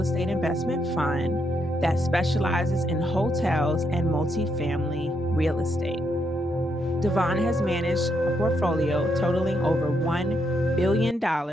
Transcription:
Already playing: synth drone F2 C3, analog synth pad F4 C5 G5
7.05 shakuhachi C#5
7.64 shakuhachi C5
8.83 shakuhachi C5
8.95 shakuhachi C#5
9.43 shakuhachi C5
10.00 shakuhachi C5

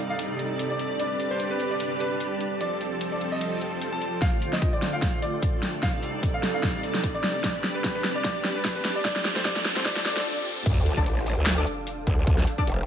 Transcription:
Already playing: supersaw synth C3 G3 D#4, ambient pad C4 G4 D5
0.10 grand piano F5
0.19 closed hi-hat
0.39 closed hi-hat
0.59 closed hi-hat
0.70 grand piano D5
0.79 closed hi-hat
1.00 supersaw synth G3 D4 B4, grand piano D5, closed hi-hat
1.16 ambient pad A5, closed hi-hat
1.31 grand piano C5
1.40 closed hi-hat
1.51 grand piano B4
1.60 closed hi-hat
1.71 grand piano D5
1.80 closed hi-hat
2.00 grand piano B4, closed hi-hat
2.20 closed hi-hat
2.41 closed hi-hat
2.61 supersaw synth F3 C4 A4, ambient pad F4, grand piano D5, closed hi-hat
2.79 ambient pad C5, closed hi-hat
3.00 ambient pad G5, closed hi-hat
3.12 grand piano D5
3.21 closed hi-hat
3.32 grand piano D#5
3.41 closed hi-hat
3.61 closed hi-hat
3.81 closed hi-hat
3.92 grand piano A5
4.02 closed hi-hat
4.22 grand piano F5, kick, snare, closed hi-hat, riser
4.35 ambient pad D5
4.41 ambient pad A4, closed hi-hat
4.53 grand piano D#5, snare
4.62 kick, closed hi-hat
4.73 grand piano D5
4.82 snare, open hi-hat
4.93 grand piano F5
5.02 kick, snare, closed hi-hat
5.22 grand piano D5, closed hi-hat
5.43 kick, closed hi-hat
5.63 snare, closed hi-hat
5.83 supersaw synth C3 G3 D#4, ambient pad C4, grand piano F5, kick, snare, closed hi-hat
6.03 closed hi-hat
6.11 ambient pad G4
6.23 kick, closed hi-hat
6.34 grand piano F5
6.43 snare, open hi-hat
6.54 grand piano F5
6.63 kick, snare, closed hi-hat
6.83 closed hi-hat
6.94 snare
7.04 kick, closed hi-hat
7.15 grand piano D5
7.24 snare, closed hi-hat
7.44 supersaw synth D4 B4, grand piano D5, kick, snare, closed hi-hat
7.57 ambient pad A5
7.64 snare, closed hi-hat
7.75 grand piano B4
7.84 kick, snare, closed hi-hat
7.95 grand piano B4
8.04 snare, open hi-hat
8.15 grand piano D5
8.24 grand piano D5, kick, snare, closed hi-hat
8.45 snare, closed hi-hat
8.55 grand piano B4
8.65 kick, snare, closed hi-hat
8.76 grand piano B4
8.85 snare, closed hi-hat
8.96 grand piano D5
9.05 supersaw synth F3 A4, grand piano D5, kick, snare, closed hi-hat
9.16 snare
9.25 snare, closed hi-hat
9.36 grand piano C5, snare
9.45 grand piano D5, kick, snare, closed hi-hat
9.56 snare
9.65 snare, open hi-hat
9.76 grand piano C5, snare
9.85 grand piano D5, kick, snare, closed hi-hat, swell
9.96 snare
10.06 grand piano D5, snare, closed hi-hat
10.17 snare
10.66 wobble bass D2, supersaw synth D4, kick, closed hi-hat, crash, sub drop
10.86 closed hi-hat
10.97 wobble bass A1, synth stab D4 A4 D5, kick
11.06 closed hi-hat
11.26 open hi-hat
11.37 wobble bass D2
11.47 snare, clap, closed hi-hat
11.58 synth stab D4 A4 D5
11.67 closed hi-hat
11.87 closed hi-hat
12.07 wobble bass D2, kick, closed hi-hat
12.27 kick, closed hi-hat
12.38 snare
12.47 closed hi-hat
12.58 synth stab D4 A4 D5, kick
12.67 wobble bass F1, closed hi-hat

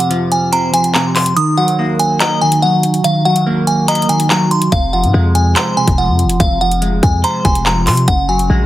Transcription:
Already playing: clean electric guitar F2 C3
0.00 closed hi-hat
0.10 clean electric guitar F3, closed hi-hat
0.32 synth bell G#5, closed hi-hat
0.52 clean electric guitar C4, synth bell A#5, closed hi-hat
0.73 clean electric guitar F2, synth bell G#5, closed hi-hat
0.84 closed hi-hat
0.95 clean electric guitar C3, synth bell A#5, clap
1.16 synth bell C6, clap, open hi-hat
1.26 closed hi-hat
1.36 clean electric guitar D#3, synth bell D#6, closed hi-hat
1.57 clean electric guitar F#3, synth bell F#5
1.68 closed hi-hat
1.79 clean electric guitar A#3
1.99 synth bell G#5, closed hi-hat
2.20 clean electric guitar D#5, synth bell A#5, clap, closed hi-hat
2.41 clean electric guitar D#3, synth bell G#5
2.52 closed hi-hat
2.62 clean electric guitar F#3, synth bell F#5
2.83 closed hi-hat
2.94 closed hi-hat
3.04 clean electric guitar D#3, synth bell F5, closed hi-hat
3.25 clean electric guitar F#3, synth bell F#5
3.36 closed hi-hat
3.46 clean electric guitar A#3
3.67 synth bell G#5, closed hi-hat
3.88 clean electric guitar D#5, synth bell A#5, closed hi-hat
3.95 closed hi-hat
4.02 closed hi-hat
4.09 clean electric guitar D#3, synth bell G#5, closed hi-hat
4.20 closed hi-hat
4.30 clean electric guitar F#3, synth bell A#5, clap
4.51 synth bell C6, closed hi-hat
4.62 closed hi-hat
4.72 808-style bass F1, clean electric guitar C3, synth bell F5, kick, closed hi-hat
4.93 clean electric guitar F3, synth bell F#5
5.04 808-style bass G#2, closed hi-hat
5.13 808-style bass F2, clean electric guitar G#3
5.35 synth bell G#5, closed hi-hat
5.56 clean electric guitar C5, synth bell A#5, clap, closed hi-hat
5.77 clean electric guitar C3, synth bell G#5
5.88 808-style bass F1, kick, closed hi-hat
5.98 clean electric guitar F3, synth bell F#5
6.08 808-style bass F2
6.19 closed hi-hat
6.24 808-style bass F1
6.29 closed hi-hat
6.40 808-style bass F1, clean electric guitar C3, synth bell F5, kick, closed hi-hat
6.61 clean electric guitar F3, synth bell F#5
6.71 closed hi-hat
6.82 clean electric guitar G#3, closed hi-hat
7.03 808-style bass F2, synth bell G#5, kick, closed hi-hat
7.24 clean electric guitar C5, synth bell A#5, closed hi-hat
7.45 808-style bass F1, clean electric guitar C3, synth bell G#5, kick, closed hi-hat
7.55 closed hi-hat
7.66 clean electric guitar F3, synth bell A#5, clap
7.87 808-style bass C3, synth bell C6, clap, open hi-hat
7.97 closed hi-hat
8.08 808-style bass F#1, clean electric guitar C#3, synth bell F#5, kick, closed hi-hat
8.28 clean electric guitar F#3, synth bell G#5
8.39 closed hi-hat
8.50 808-style bass A#1, clean electric guitar G#3

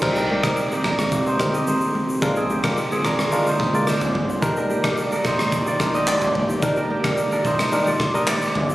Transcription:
Already playing: kora D4 A#4 C5
0.01 sub bass C2, analog synth pad D#3 A#3 C4 G4, tine electric piano G3 C4 D#4 A#4, kick, crash, low conga
0.16 kora D4 A#4, shaker
0.29 kora A#3 G4, high conga
0.43 tine electric piano G3 C4 D#4 A#4, kick, cross-stick, high conga, shaker
0.57 shaker
0.72 kora A#3 G4, shaker
0.84 sub bass A#1, kora D4 A#4, kick, cross-stick, low conga
0.99 cross-stick, high conga, shaker
1.12 kick, shaker
1.26 kora D#4 C5, shaker
1.39 sub bass G1, tine electric piano G3 C4 D#4 A#4, kick, cross-stick, high conga, shaker
1.54 kora G4 D#5, shaker
1.67 kora D#4 C5, high conga, shaker
1.81 shaker
1.95 high conga, low conga
2.09 shaker
2.21 sub bass A#1, analog synth pad D3 G#3 F4, tine electric piano G#3 D4 F4 A#4, kick, low conga, shaker
2.36 kora C4 G#4, shaker
2.49 kora A#3 G4, high conga, shaker
2.64 tine electric piano G#3 D4 F4 A#4, kick, cross-stick, high conga, shaker
2.77 shaker
2.92 kora C4 G#4, shaker
3.05 sub bass G#1, kora D4 A#4, kick, cross-stick, low conga, shaker
3.19 cross-stick, high conga, shaker
3.32 tine electric piano G#3 D4 F4 A#4, shaker
3.46 kora D#4 C5, shaker
3.60 sub bass F1, kick, high conga
3.74 tine electric piano G#3 D4 F4 A#4, kora F4 D5, shaker
3.87 kora F4 C5, cross-stick, high conga, shaker
4.01 mid tom, shaker
4.15 mid tom, high conga, low conga
4.30 shaker
4.42 sub bass D#1, analog synth pad D#3 G4 D5, tine electric piano G3 D4 D#4 A#4, kick, low conga, shaker
4.56 kora D4 A#4, shaker
4.70 kora A#3 G4, high conga, shaker
4.84 tine electric piano G3 D4 D#4 A#4, kick, cross-stick, high conga, shaker
4.97 shaker
5.12 kora D4 A#4, shaker
5.25 sub bass D1, kora D#4 C5, kick, cross-stick, low conga, shaker
5.39 cross-stick, high conga, shaker
5.52 kick, shaker
5.67 kora F4 D5, shaker
5.80 sub bass A#1, tine electric piano G3 D4 D#4 A#4, kick, cross-stick, high conga, shaker
5.95 kora G4 D#5, shaker
6.07 kora G4 D5, clap, high conga, shaker
6.21 mid tom, shaker
6.35 mid tom, high conga, low conga
6.50 shaker
6.62 sub bass D#1, tine electric piano G3 D4 D#4 A#4, kick, low conga, shaker
6.76 kora D4 A#4, shaker
6.90 kora A#3 G4, high conga
7.04 tine electric piano G3 D4 D#4 A#4, kick, cross-stick, high conga, shaker
7.17 shaker
7.32 kora D4 A#4, shaker
7.45 sub bass D#1, kora D#4 C5, kick, low conga, shaker
7.59 cross-stick, high conga, shaker
7.72 tine electric piano G3 D4 D#4 A#4, shaker
7.87 sub bass D1, kora F4 D5, shaker
8.00 kick, cross-stick, high conga
8.14 sub bass D1, tine electric piano G3 D4 D#4 A#4, kora G4 D#5, shaker
8.27 sub bass D#1, kora G4 D5, cross-stick, clap, high conga, shaker
8.41 shaker
8.55 sub bass G1, mid tom, high conga, low conga
8.70 shaker

